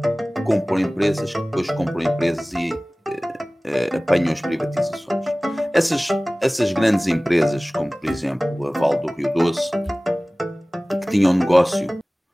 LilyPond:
<<
  \new Staff \with { instrumentName = "Harpsichord" } { \time 3/4 \key d \minor \tempo 4 = 90 << { d''2 cis''8 e''8 | d''2~ d''8 r8 | f''4 d''4 e''4 | e''2 f''8 d''16 c''16 |
e''4 c''4 a'4 | bes'8 a'4. g'4 | } \\ { d'16 bes16 c'16 d'4~ d'16 e'4 | f'16 d'16 e'16 f'16 a'8 g'16 f'16 e'8 d'16 c'16 | d'8 c'8 d'16 e'16 f'16 d'16 cis'16 d'16 e'16 f'16 | g'16 f'16 e'16 d'16 cis'16 f'8 e'16 d'4 |
c'8 bes8 c'16 d'16 e'16 d'16 c'16 d'16 e'16 f'16 | d'2 e'4 | } >> }
  \new Staff \with { instrumentName = "Harpsichord" } { \clef bass \time 3/4 \key d \minor bes,8 a,8 bes,16 c16 d16 bes,16 a,16 cis16 d16 e16 | d2~ d8 r8 | d16 f16 e16 d16 f8 g8 a4 | g4 f8 e8 d8 f8 |
c8 d8 e4 f8 g8 | f8 e8 f16 g16 a16 f16 e16 f16 g16 a16 | }
>>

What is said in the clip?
compram empresas, que depois compram empresas e uh, uh, apanham as privatizações. Essas, essas grandes empresas, como por exemplo a Val do Rio Doce, que tinham um negócio,